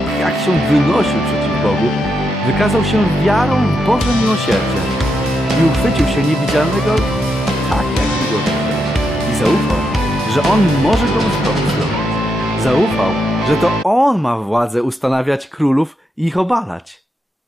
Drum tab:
CC |----------------|----------------|x---------------|----------------|
HH |----------------|----------------|--o-o-o-o-o-o-o-|o-o-o-o-o-o-o-o-|
SD |----------------|----------------|----o--o----o---|----o--o----o---|
BD |----------------|----------------|o-------o-----o-|o-------o-----o-|

CC |x---------------|----------------|----------------|
HH |--o-o-o-o-o-o-o-|o-o-o-o---------|----------------|
SD |----o--o----o---|----o---oooooooo|----------------|
BD |o-------o-----o-|o-------o-------|----------------|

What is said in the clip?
jak się wynosił przeciw Bogu, wykazał się wiarą w Boże miłosierdzie i uchwycił się niewidzialnego tak, jakby go widział. I zaufał mu, że on może go uzdro uzdrowić. Zaufał, że to on ma władzę ustanawiać królów i ich obalać.